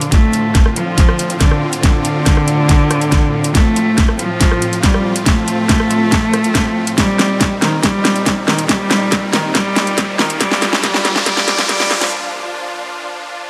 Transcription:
0.01 closed hi-hat
0.12 A2 D3 A3 C4 F4, kick, snare, closed hi-hat
0.33 closed hi-hat
0.55 kick, snare, closed hi-hat
0.66 cross-stick
0.76 F3, closed hi-hat
0.98 kick, snare, closed hi-hat
1.09 cross-stick
1.19 closed hi-hat
1.30 closed hi-hat
1.40 D3, kick, snare, closed hi-hat
1.51 cross-stick
1.73 closed hi-hat
1.83 D3, kick, snare, closed hi-hat
2.05 closed hi-hat
2.26 kick, snare, closed hi-hat
2.37 cross-stick
2.48 closed hi-hat
2.69 kick, snare, closed hi-hat
2.91 cross-stick, closed hi-hat
3.01 closed hi-hat
3.12 kick, snare, closed hi-hat
3.44 closed hi-hat
3.55 F3 A3 C4 F4, kick, snare, closed hi-hat
3.76 closed hi-hat
3.98 kick, snare, closed hi-hat
4.09 cross-stick
4.19 F3, closed hi-hat
4.41 kick, snare, closed hi-hat
4.51 cross-stick
4.62 closed hi-hat
4.73 closed hi-hat
4.83 G3, kick, snare, closed hi-hat
4.94 cross-stick
5.16 closed hi-hat
5.26 A3, kick, snare, closed hi-hat
5.48 closed hi-hat
5.69 kick, snare, closed hi-hat
5.80 cross-stick
5.91 closed hi-hat
6.12 kick, snare, closed hi-hat
6.34 cross-stick, closed hi-hat
6.44 closed hi-hat
6.55 kick, snare, closed hi-hat
6.87 closed hi-hat
6.98 A#2 G3 D#4, kick, snare, closed hi-hat, riser
7.19 snare, closed hi-hat
7.41 kick, snare, closed hi-hat
7.62 D#3, snare, closed hi-hat
7.83 G3, kick, snare, closed hi-hat
8.05 snare, closed hi-hat
8.16 closed hi-hat
8.26 kick, snare, closed hi-hat
8.48 D#3, snare
8.59 closed hi-hat
8.69 G3, kick, snare, closed hi-hat
8.91 snare, closed hi-hat
9.12 kick, snare, closed hi-hat
9.33 D#3, snare, closed hi-hat
9.55 G3, kick, snare, closed hi-hat
9.76 snare, closed hi-hat
9.87 closed hi-hat
9.98 kick, snare, closed hi-hat
10.19 D#3, snare
10.30 closed hi-hat
10.40 F3 G3 D4 F4, kick, snare, closed hi-hat
10.51 snare
10.62 snare, closed hi-hat
10.73 snare
10.83 G3, kick, snare, closed hi-hat
10.94 snare
11.05 snare, closed hi-hat
11.16 snare
11.26 G3, kick, snare, closed hi-hat
11.37 snare
11.48 snare, closed hi-hat
11.59 snare, closed hi-hat
11.69 G3, kick, snare, closed hi-hat
11.80 snare
11.91 snare
12.01 snare, closed hi-hat

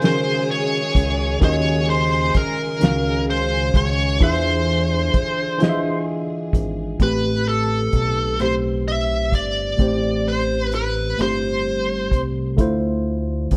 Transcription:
Already playing: C#3 F#3 G#3 C#4 F#4 G#4 F5
0.00 D#3 C#4 F#4, closed hi-hat
0.04 G#4 A#4 C5, snare
0.51 C#5
0.95 C#2, kick, closed hi-hat
1.40 D#2 D#3 C#4 F#4 G#4 C#5, kick, closed hi-hat
1.45 D#5
1.90 C5
2.34 C#2 A#4, kick, closed hi-hat
2.80 C#2 D#3 C#4 F#4 G#4, snare, closed hi-hat
2.84 F5
3.30 C5
3.74 C#2 C#5, kick, closed hi-hat
4.19 E2 D3 E3 D4 F4 G#4, kick, closed hi-hat
4.23 C5 E5
5.14 G#1, kick, closed hi-hat
5.58 E3 D4 F4 G#4, closed hi-hat
5.62 D#5, snare
5.69 E5
6.53 G#1, kick, closed hi-hat
6.99 A1 A2 A3 C4 G4, kick, closed hi-hat
7.03 B4
7.49 A4
7.93 B1, kick, closed hi-hat
8.39 A2 A3 C4 G4 C5, cross-stick, closed hi-hat
8.43 C5
8.88 E5
9.32 G1 D5, kick, closed hi-hat
9.77 A1 A2 A3 C4 G4, kick, closed hi-hat
9.82 C5
10.28 C5
10.72 B4, closed hi-hat
11.18 G1 A2 A3 C4 G4, cross-stick, closed hi-hat
11.22 C5
12.12 C2, kick, closed hi-hat
12.57 D2 D3 A3 E4 F4, kick, closed hi-hat
12.61 C5
13.51 E2, kick, closed hi-hat

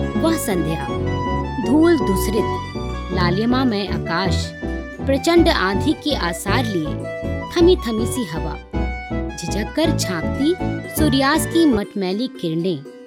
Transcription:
Already playing: C#2 C#3 G#3 B3 C#4 F4 G#4 C#5
0.14 G#1 C#3 G#3 B3 C#4 F4 G#4
0.50 C#2 C#3 G#3 B3 C#4 F4 G#4
0.70 G#5
0.88 F#1 B2 E3 B3 C#4 E4 F#4 C#6
1.06 B5
1.25 C#2 B2 E3 B3 C#4 E4 F#4
1.44 A5
1.62 F#1 C#3 E3 A#3 C#4 E4 F#4 A#5
1.82 B5
1.99 B1 B2 D3 B3 D4 F#4
2.19 B5
2.36 F#1 B2 D3 B3 D4 F#4 C#6
2.55 D6
2.74 B1 B2 D3 B3 D4 F#4
2.93 C#5
3.11 D2 D3 A3 D4 F#4
3.30 D5
3.49 A1 D3 A3 D4 F#4
3.86 D2 D3 A3 D4 F#4 F#5
4.05 E5
4.24 E2 B2 E3 G3 B3 E4 G4
4.43 D5
4.61 B1 B2 E3 G3 B3 E4 G4
4.98 E2 B2 E3 G3 B3 E4 G4
5.16 G5
5.35 B1 B2 F#3 B3 D4 F#4 F#5
5.54 A5
5.73 F#1 B2 F#3 B3 D4 F#4
5.91 G5
6.09 B1 B2 F#3 B3 D4 F#4 F#5
6.27 E5
6.47 A1 D3 A3 D4 F#4 D5
6.85 A1 E3 A3 C#4 E4 C#5
7.04 E5
7.22 E1 E3 A3 C#4 E4
7.42 B5
7.60 B1 B2 F#3 B3 D4 F#4 A5
7.78 C#6
7.98 F#1 B2 F#3 B3 D4 F#4
8.16 B5
8.34 B1 B2 F#3 B3 D4 F#4 A5
8.54 G5
8.73 B1 B2 E3 G#3 B3 E4 G#4 F#5
9.10 B1 B2 E3 G#3 B3 E4 G#4 E5
9.29 G#5
9.47 B1 B2 E3 G#3 B3 E4 G#4
9.66 B4
9.84 A1 E3 A3 C#4 E4 A4 C#5
10.03 E5
10.22 E1 E3 A3 C#4 E4 A4
10.41 F#5
10.59 A1 E3 A3 C#4 E4 A4 F#5
10.78 E5
10.96 D2 D3 A3 D4 F#4 A4 D5
11.34 A1 D3 A3 D4 F#4 A4 B5
11.52 A#4 C#6
11.71 D2 D3 A3 D4 F#4 A4 D6

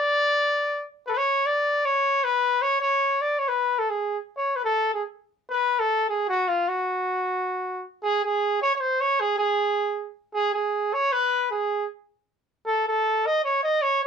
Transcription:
Already playing: D5
1.07 A4 B4
1.12 B4
1.17 C#5
1.46 D5
1.85 C#5
2.24 B4
2.62 C#5
2.81 C#5
3.22 D5
3.39 C#5
3.49 B4
3.79 A4
3.90 G#4
4.37 C#5
4.56 B4
4.65 A4
4.93 G#4
5.50 B4
5.79 A4
6.09 G#4
6.29 F#4
6.48 F4
6.68 F#4
8.02 G#4
8.24 G#4
8.62 C#5
8.75 C#5
8.80 C5
9.01 C#5
9.20 G#4
9.38 G#4
10.34 G#4
10.54 G#4
10.94 C#5
11.12 B4
11.51 G#4
12.66 A4
12.88 A4
13.26 D#5
13.45 C#5
13.63 D#5
13.82 C#5

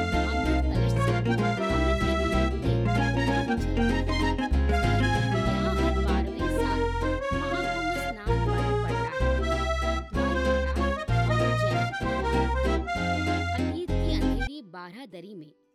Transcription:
Already playing: A3 F5
0.12 C#2 F3 C4 D#4 A4
0.31 C4 D#4 A4
0.43 C2 F3 C4 D#4 A4
0.62 C4 D#4 A4
0.74 A#1 F3 G#3 C#4 F4 A#4
0.96 F3 C#5
1.07 F3 G#3 C#4 F4 A#4
1.12 F5
1.25 A#3 C#4 F4 A#4
1.29 G5
1.38 F3 G#3 C#4 F4 A#4
1.42 F5
1.57 G3 C#4 F4 A#4 E5
1.69 C2 C3 G3 A#3 E4 G4
2.00 C#2 C3 G3 A#3 E4 G4
2.19 A#3 E4 G4
2.32 C2 C3 G3 A#3 E4 G4
2.51 A#3 E4 G4
2.62 A#1 F3 G#3 C#4 F4 A#4
2.85 G#3 F5
2.95 F3 G#3 C#4 F4 A#4
3.00 G#5
3.14 C#4 F4 A#4
3.18 A#5
3.26 F3 G#3 C#4 F4 A#4 G#5
3.45 A#3 C#4 F4 A#4
3.49 G5
3.57 F1 F3 C4 D#4 G#4
3.77 A#3 G5
3.88 F3 C4 D#4 G#4
3.93 A#5
4.07 C4 D#4 G#4 C6
4.19 F3 C4 D#4 G#4 A#5
4.38 C4 D#4 G#4 G#5
4.51 C#2 C#3 G#3 C4 F4 G#4
4.69 G#3 F5
4.82 G#1 C#3 G#3 C4 F4 G#4
5.00 C4 F4 G#4 G#5
5.04 C4
5.13 A#1 C#3 G#3 C4 F4 G#4
5.31 G3 C4 F4 G#4 E5
5.45 C2 C3 G3 A#3 E4 G4
5.78 C3 G3 A#3 E4 G4
5.96 A#3 E4 G4
6.08 C3 G3 A#3 E4 G4
6.26 A#3 E4 G4
6.39 F1 F3 C4 D#4 G#4 C5
6.57 C4 D#4 G#4 A#4
6.70 F3 C4 D#4 G#4
7.01 F3 C4 D#4 G#4 C5
7.21 C#5
7.31 F1 F3 G#3 C#4 F4 C#5
7.50 C#4 F4 C#5 F5
7.62 F3 G#3 C#4 F4 C#5
7.94 F3 G#3 C#4 F4 C#5
8.26 A#1 F3 G#3 C#4 F4 A#4
8.45 C#4 F4 G#4 A#4
8.58 F3 G#3 C#4 F4 A#4
8.88 F3 G#3 C#4 F4 A#4
8.92 A#4
9.11 C5
9.20 C2 C3 G3 A#3 E4 G4
9.38 A#3 E4 G4 E5
9.50 C3 G3 A#3 E4 G4
9.82 C3 G3 A#3 E4 G4
10.13 C#2 C#3 G#3 C4 F4 G#4 C#5
10.32 C4 F4 G#4 C5
10.45 C#3 G#3 C4 F4 G#4
10.65 C5
10.76 C#3 G#3 C4 F4 G#4 C#5
10.97 D#5
11.08 A#1 C3 F3 A#3 F4 A#4 F5
11.26 A#3 F4 A#4 D#5
11.39 C3 F3 A#3 F4 A#4
11.70 C3 F3 A#3 F4 A#4 F5
11.92 G5
12.00 C2 C3 G3 A#3 E4 G4
12.05 C5
12.19 A#3 E4 G4
12.23 A#4
12.33 C3 G3 A#3 E4 G4
12.54 C5
12.65 C3 G3 A#3 E4 G4 E5
12.86 F5
12.95 F2 F3 C4 D#4 G#4
13.13 C4 D#4 G#4
13.26 F3 C4 D#4 G#4
13.58 F3 C4 D#4 G#4
13.88 F1 F3 C4 D#4 G#4
14.08 C4 D#4 G#4
14.21 F3 C4 D#4 G#4
14.39 G5

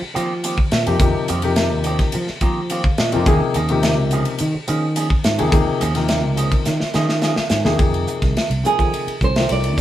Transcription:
0.02 muted clean electric guitar stroke, muted fretless electric bass stroke
0.14 D#3 F3 A#3 C4 G4, hi-hat pedal, ride
0.44 D#3 A#3 C4 G4, hi-hat pedal, ride
0.58 muted fretless electric bass stroke, muted clean electric guitar stroke, kick
0.71 A#2, muted clean electric guitar stroke, snare, hi-hat pedal, ride
0.86 F2 C3 F3 A#3 C4 D#4 G4, ride
1.00 F2 C3 F3 A#3 D#4 G4, kick, hi-hat pedal, ride
1.15 muted clean electric guitar stroke
1.28 F2 D#3 A#3 C4 G4, hi-hat pedal, ride
1.42 C3 F3 A#3 D#4 G4, muted clean electric guitar stroke, ride
1.56 snare, hi-hat pedal, ride
1.72 D#2, muted clean electric guitar stroke
1.84 D#3 A#3 C4 G4, hi-hat pedal, ride
1.99 muted clean electric guitar stroke, kick, snare, ride
2.12 F3, muted clean electric guitar stroke, hi-hat pedal, ride
2.27 muted clean electric guitar stroke, muted fretless electric bass stroke, snare
2.41 D#3 F3 A#3 C4 G4 A#5, kick, hi-hat pedal, ride
2.70 D#3 A#3 C4 G4 F5, hi-hat pedal, ride
2.84 muted fretless electric bass stroke, muted clean electric guitar stroke, kick
2.98 A#2 D#5, muted clean electric guitar stroke, snare, hi-hat pedal, ride
3.12 F2 C3 F3 A#3 C4 D#4 F4 G4, ride
3.26 D#2 C3 F3 A#3 C#4 D#4 G#4, kick, hi-hat pedal, ride
3.42 muted clean electric guitar stroke
3.54 D#2 F3 A#3 C#4 G#4, hi-hat pedal, ride
3.69 C3 F3 A#3 D#4 G4, muted clean electric guitar stroke, ride
3.83 snare, hi-hat pedal, ride
3.98 C#2, muted clean electric guitar stroke
4.11 F3 A#3 C#4 G#4, hi-hat pedal, ride
4.25 muted clean electric guitar stroke, ride
4.38 D#3, muted clean electric guitar stroke, hi-hat pedal, ride
4.54 muted clean electric guitar stroke, muted fretless electric bass stroke
4.68 D#3 F3 A#3 C#4 G#4, hi-hat pedal, ride
4.96 F3 A#3 C#4 G#4, hi-hat pedal, ride
5.10 muted clean electric guitar stroke, muted fretless electric bass stroke, kick
5.24 G#2, muted clean electric guitar stroke, snare, hi-hat pedal, ride
5.38 D#2 C3 F3 A#3 C#4 D#4 G#4, ride
5.51 D#2 C3 F3 A#3 D#4 G#4, kick, hi-hat pedal, ride
5.67 muted clean electric guitar stroke
5.80 D#2 F3 A#3 C#4 G#4, hi-hat pedal, ride
5.94 C3 F3 A#3 D#4 A#4, snare, ride
6.08 snare, hi-hat pedal, ride
6.23 C#2, muted clean electric guitar stroke
6.36 F3 A#3 C#4 G#4, hi-hat pedal, ride
6.52 muted clean electric guitar stroke, kick, ride
6.65 D#3, muted clean electric guitar stroke, snare, hi-hat pedal
6.80 muted clean electric guitar stroke, muted fretless electric bass stroke, snare
6.94 D#3 F3 A#3 C#4 G#4 D#5, snare, hi-hat pedal
7.09 snare
7.21 F3 A#3 C#4 G#4 F5, snare, hi-hat pedal
7.36 muted clean electric guitar stroke, muted fretless electric bass stroke, snare
7.49 G#2 G#5, muted clean electric guitar stroke, snare, hi-hat pedal
7.64 D#2 C3 F3 A#3 C#4 D#4 G#4, snare
7.77 F2 C3 F3 A#3 D#4 G#4, kick, ride
7.94 ride
8.07 hi-hat pedal
8.22 C2, kick, snare, ride
8.37 snare, ride
8.50 C2, ride
8.63 C3 F3 A#3 D#4 G#4, hi-hat pedal
8.79 F3, kick, ride
8.94 ride
9.07 muted fretless electric bass stroke, ride
9.21 C2 C5, kick, hi-hat pedal
9.36 C3 F3 A#3 D#4 F4, snare, ride
9.49 C2 D5, ride
9.64 ride

